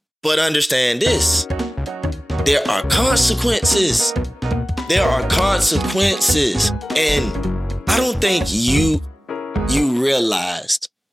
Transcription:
1.06 D#2 C#4 D#4 F#4 A#4, kick, closed hi-hat
1.33 muted clean electric guitar stroke, closed hi-hat
1.50 F#3 C#4 D#4 F#4, kick, closed hi-hat
1.59 A#3, snare, clap, closed hi-hat
1.77 C#2
1.85 F#3 C#4 D#4 F#4, muted clean electric guitar stroke, closed hi-hat
2.03 D#2 C#4, kick, closed hi-hat
2.12 D#2, closed hi-hat
2.29 D#2 F#3 C#4 D#4 F#4, snare
2.39 A#3 F#4 D#5, kick, closed hi-hat
2.56 closed hi-hat
2.65 C#5, muted clean electric guitar stroke, snare, clap, closed hi-hat
2.83 C#2 C#4 A#4
2.92 B1 B3 C#4 D#4 F#4 A#4, kick, open hi-hat
3.10 C2 C#4, closed hi-hat
3.18 B1 B3, closed hi-hat
3.45 muted clean electric guitar stroke, closed hi-hat
3.62 A#3 B3 D#4 A#4, kick, closed hi-hat
3.71 G#3, snare, clap, closed hi-hat
3.90 A#1
3.98 A#3 B3 D#4 A#4, muted clean electric guitar stroke, closed hi-hat
4.16 B1 B3, kick, closed hi-hat
4.25 B1, closed hi-hat
4.42 B1 A#3 B3 D#4 A#4, snare
4.51 A#3 F#5, kick, closed hi-hat
4.69 kick, closed hi-hat
4.77 B5, muted clean electric guitar stroke, snare, clap, closed hi-hat
4.95 A#1 A#3 B3 D#4 A#4, kick
5.04 A#1 B3 C#4 D#4 F#4 A#4, open hi-hat
5.22 A1 A#3 B3 C#4 D#4 A#4, closed hi-hat
5.31 G#1 G#3 B3 D#4 F#4 A#4, kick, closed hi-hat
5.58 muted clean electric guitar stroke, closed hi-hat
5.75 F#3 G#3 B3 F#4 G#4, kick, closed hi-hat
5.84 F#3, snare, clap, closed hi-hat
6.02 F#1
6.10 G#3 B3 F#4 G#4, muted clean electric guitar stroke, closed hi-hat
6.28 G#1 B3, kick, closed hi-hat
6.37 G#1, closed hi-hat
6.54 G#1 G#3 B3 F#4 G#4, snare
6.63 G#3 B4 G#5, kick, closed hi-hat
6.81 A#4 F#5, closed hi-hat
6.90 F#4 D#5, muted clean electric guitar stroke, snare, clap, closed hi-hat
7.08 F#1 D#4 B4
7.17 F#1 A#3 C#4 E4 G#4 A#4, kick, open hi-hat
7.34 G1 C#4, closed hi-hat
7.43 F#1 F#3, closed hi-hat
7.70 muted clean electric guitar stroke, closed hi-hat
7.87 F#3 A#3 C#4 E4 F#4, kick, closed hi-hat
7.96 A#3, snare, clap, closed hi-hat
8.15 E1
8.23 F#3 A#3 E4 F#4, muted clean electric guitar stroke, open hi-hat
8.41 F#1 C#4, kick, closed hi-hat
8.50 F#1, closed hi-hat
8.67 F#1 F#3 A#3 E4 F#4
8.76 G#3, kick, closed hi-hat
8.94 kick, closed hi-hat
9.29 C#4 E4 G#4 A#4
9.55 G#1 G#3 B3 D#4 F#4 G#4 A#4, kick

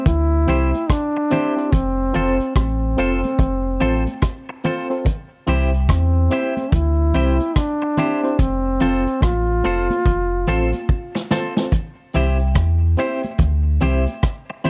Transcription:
0.05 D2 E4, kick, closed hi-hat, low conga
0.47 C2 C4 E4 G4 C5, closed hi-hat, low conga
0.74 closed hi-hat, high conga
0.89 D4, kick, cross-stick, closed hi-hat
1.17 muted clean electric guitar stroke
1.30 C4 E4 G4 C5, closed hi-hat, high conga, low conga
1.57 C4 E4 G4 C5, closed hi-hat
1.72 F1 C4, kick, closed hi-hat, low conga
2.14 F1 C4 F4 A4 C5, closed hi-hat, low conga
2.40 closed hi-hat
2.55 A1 C4, kick, cross-stick, closed hi-hat, high conga
2.97 F1 C4 F4 A4 C5, closed hi-hat, high conga
3.23 A4 C5, closed hi-hat, high conga
3.38 F1, kick, closed hi-hat, low conga
3.80 A1 C4 F4 A4 C5, closed hi-hat, low conga
4.06 closed hi-hat, high conga
4.22 kick, cross-stick, closed hi-hat
4.49 muted clean electric guitar stroke
4.64 C4 F4 A4 C5, closed hi-hat, high conga, low conga
4.90 C4 F4 A4 C5, closed hi-hat
5.05 kick, closed hi-hat, low conga
5.46 C2 C4 E4 G4 C5, closed hi-hat, low conga
5.74 closed hi-hat
5.88 E2 C4, kick, cross-stick, closed hi-hat, high conga
6.30 C4 E4 G4 C5, closed hi-hat, high conga
6.57 G4 C5, closed hi-hat, high conga
6.72 D2 E4, kick, closed hi-hat, low conga
7.14 C2 C4 E4 G4 C5, closed hi-hat, low conga
7.40 closed hi-hat, high conga
7.55 D4, kick, cross-stick, closed hi-hat
7.82 muted clean electric guitar stroke
7.97 C4 E4 G4 C5, closed hi-hat, high conga, low conga
8.24 C4 E4 G4 C5, closed hi-hat
8.39 F1 C4, kick, closed hi-hat, low conga
8.80 F1 C4 F4 A4 C5, closed hi-hat, low conga
9.07 closed hi-hat
9.21 A1 F4, kick, cross-stick, closed hi-hat, high conga
9.64 F1 C4 F4 A4 C5, closed hi-hat, high conga
9.90 A4 C5, closed hi-hat, high conga
10.05 F1, kick, closed hi-hat, low conga
10.47 A1 C4 F4 A4 C5, closed hi-hat, low conga
10.73 closed hi-hat, high conga
10.89 kick
11.15 muted clean electric guitar stroke, snare
11.31 C4 F4 A4 C5, snare, high conga, low conga
11.57 C4 F4 A4 C5, snare
11.72 kick, closed hi-hat, low conga
12.13 C2 C4 E4 G4 C5, closed hi-hat, low conga
12.39 closed hi-hat
12.55 E2, kick, cross-stick, closed hi-hat, high conga
12.97 C4 E4 G4 C5, closed hi-hat, high conga
13.23 closed hi-hat, high conga
13.38 D2, kick, closed hi-hat, low conga
13.80 C2 C4 E4 G4 C5, closed hi-hat, low conga
14.06 closed hi-hat, high conga
14.22 kick, cross-stick, closed hi-hat
14.50 muted clean electric guitar stroke
14.64 C4 E4 G4 C5, closed hi-hat, high conga, low conga

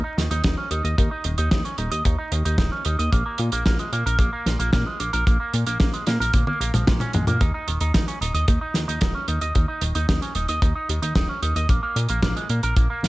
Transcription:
0.04 D#4
0.17 D#2 D#3, snare, closed hi-hat
0.31 D#2 D#4, closed hi-hat
0.44 D#1 D#4, kick, snare, closed hi-hat
0.58 C#4
0.71 D#2 D#4, closed hi-hat
0.84 D#2 D#5, closed hi-hat
0.98 D#2 D#4, kick, closed hi-hat
1.11 D#4
1.24 D#1 D#3, closed hi-hat
1.38 D#2 D#4, closed hi-hat
1.51 D#2 D#4, kick, snare, closed hi-hat
1.65 C#4, closed hi-hat
1.78 D#1 D#4, closed hi-hat
1.91 D#2 D#5, closed hi-hat
2.05 D#2 D#4, kick, closed hi-hat
2.18 D#4
2.32 D#2 D#3, closed hi-hat
2.45 D#2 D#4, closed hi-hat
2.58 D#1 D#4, kick, snare, closed hi-hat
2.72 C#4
2.85 D#2 D#4, closed hi-hat
2.99 D#2 D#5, closed hi-hat
3.12 A#1 A#3, kick, closed hi-hat
3.26 A#3
3.38 A#2, closed hi-hat
3.52 A#1 A#3, closed hi-hat
3.66 A#1 A#3, kick, snare, closed hi-hat
3.79 G#3, closed hi-hat
3.93 A#2 A#3, closed hi-hat
4.06 A#1 A#4, closed hi-hat
4.19 A#1 A#3, kick, closed hi-hat
4.33 A#3
4.46 A#1 A#2, snare, closed hi-hat
4.59 A#1 A#3, closed hi-hat
4.73 A#2 A#3, kick, snare, closed hi-hat
4.86 G#3
5.00 A#1 A#3, closed hi-hat
5.13 A#1 A#4, closed hi-hat
5.27 A#1 A#3, kick, closed hi-hat
5.40 A#3
5.53 A#2, closed hi-hat
5.67 A#1 A#3, closed hi-hat
5.80 A#1, kick, snare, closed hi-hat
5.93 G#3, closed hi-hat
6.07 A#2 A#3, snare, closed hi-hat
6.20 A#1 A#4, closed hi-hat
6.33 A#1 A#3, kick, closed hi-hat, high tom
6.47 A#3, high tom
6.60 A#1 A#3, closed hi-hat
6.74 A#1 F3, closed hi-hat, mid tom
6.87 A#1 A#2, kick, snare, closed hi-hat, mid tom
7.00 C#4, closed hi-hat, mid tom
7.13 A#1 G#3, closed hi-hat, mid tom
7.27 A#2 A#3, closed hi-hat, mid tom
7.41 D#2 D#4, kick, closed hi-hat
7.54 D#4
7.67 D#1 D#3, closed hi-hat
7.81 D#2 D#4, closed hi-hat
7.94 D#2 D#4, kick, snare, closed hi-hat
8.08 C#4, closed hi-hat
8.21 D#1 D#4, closed hi-hat
8.34 D#2 D#5, closed hi-hat
8.48 D#2 D#4, kick, closed hi-hat
8.61 D#4
8.74 D#2 D#3, snare, closed hi-hat
8.88 D#2 D#4, closed hi-hat
9.01 D#1 D#4, kick, snare, closed hi-hat
9.15 C#4
9.28 D#2 D#4, closed hi-hat
9.41 D#2 D#5, closed hi-hat
9.55 D#2 D#4, kick, closed hi-hat
9.68 D#4
9.81 D#1 D#3, closed hi-hat
9.95 D#2 D#4, closed hi-hat
10.09 D#2 D#4, kick, snare, closed hi-hat
10.22 C#4, closed hi-hat
10.35 D#1 D#4, closed hi-hat
10.48 D#2 D#5, closed hi-hat
10.62 D#2 D#4, kick, closed hi-hat
10.75 D#4
10.89 D#2 D#3, closed hi-hat
11.02 D#2 D#4, closed hi-hat
11.15 D#1 D#4, kick, snare, closed hi-hat
11.29 C#4
11.42 D#2 D#4, closed hi-hat
11.56 D#2 D#5, closed hi-hat
11.69 A#1 A#3, kick, closed hi-hat
11.83 A#3
11.96 A#2, closed hi-hat
12.09 A#1 A#3, closed hi-hat
12.22 A#1 A#3, kick, snare, closed hi-hat
12.36 G#3, closed hi-hat
12.49 A#2 A#3, closed hi-hat
12.63 A#1 A#4, closed hi-hat
12.76 A#1 A#3, kick, closed hi-hat
12.90 A#3
13.03 A#1 A#2, snare, closed hi-hat

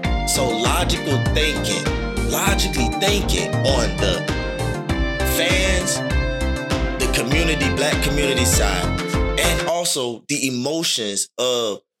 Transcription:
0.04 A#1 D3 G3 A#3 D4 F4 A#4 F5, kick, closed hi-hat
0.35 A#1 A#3 D4 F4 G4 A#4, closed hi-hat
0.50 D4, closed hi-hat
0.65 A#3 D4 F4 A#4, kick, snare, clap, closed hi-hat
0.80 A#1 C4
0.95 A#3 D4 F4 A#4 D5, closed hi-hat
1.11 A#2 C4, closed hi-hat
1.26 A#1 A#3 D4 F4 A#4, kick, closed hi-hat
1.41 C5
1.56 A#1 A#3 D4 D#4 F4 A#4, closed hi-hat
1.71 D4, closed hi-hat
1.86 A#1 A#3 D4 D#4 F4 A#4, kick, snare, clap, closed hi-hat
2.02 F4
2.17 A1 A#3 D4 F4 G4 A#4, open hi-hat
2.32 F4, closed hi-hat
2.47 A#1 D#3 A#3 D#4 F4 G4 A#4 G5, kick, closed hi-hat
2.77 A#1 A#3 D#4 G4 A#4, closed hi-hat
2.92 D4, closed hi-hat
3.07 A#3 D4 D#4 G4 A#4, kick, snare, clap, closed hi-hat
3.23 A#1 C4
3.38 A#3 D4 D#4 G4 A#4 D#5, closed hi-hat
3.53 A#2 C4, closed hi-hat
3.68 A#1 A#3 D4 D#4 G4 A#4, kick, closed hi-hat
3.84 D5
3.98 A#1 A#3 D#4 G4 A#4, closed hi-hat
4.14 D4, closed hi-hat
4.29 A#1 A#3 D#4 G4 A#4 C5, kick, snare, clap, closed hi-hat
4.44 F4
4.59 A#1 A#3 D#4 G4 A4, open hi-hat
4.74 F4, closed hi-hat
4.89 C2 C3 C4 E4 G4 C5 D5, kick, closed hi-hat
5.19 C2 C4 E4 G4 C5 D5, closed hi-hat
5.35 D4, closed hi-hat
5.50 C4 D4 E4 G4 C5 D5, kick, snare, clap, closed hi-hat
5.65 C2 C4
5.80 C4 D4 E4 G4 C5, closed hi-hat
5.95 C3 C4, closed hi-hat
6.10 C2 C4 D4 E4 G4 C5, kick, closed hi-hat
6.41 C2 C4 E4 G4 C5, closed hi-hat
6.56 D4, closed hi-hat
6.71 C2 C4 E4 G4 C5, kick, snare, clap, closed hi-hat
6.86 F4
7.01 G1 C4 E4 G4 D5, open hi-hat
7.17 F4, closed hi-hat
7.32 F1 D#3 F3 C4 F4 A4 C5 D5, kick, closed hi-hat
7.62 F1 C4 F4 G4 A4 C5, closed hi-hat
7.77 D4, closed hi-hat
7.92 C4 D#4 F4 A4 C5, kick, snare, clap, closed hi-hat
8.08 F1 C4
8.23 C4 D4 F4 A4 C5, open hi-hat
8.38 F2 C4, closed hi-hat
8.53 F1 C4 D4 F4 A4 D#5, kick, clap, closed hi-hat
8.68 clap
8.83 F1 C4 D#4 F4 A4 C5, closed hi-hat
8.99 D4, clap, closed hi-hat
9.14 F1 C4 D#4 F4 A4 C5, kick, clap, closed hi-hat
9.29 F4
9.44 A1 C4 F4 G4 A4 C5 D5, clap, open hi-hat
9.59 F4, clap, closed hi-hat

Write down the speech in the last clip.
So logical thinking, logically thinking on the fans, the community, black community side, and also the emotions of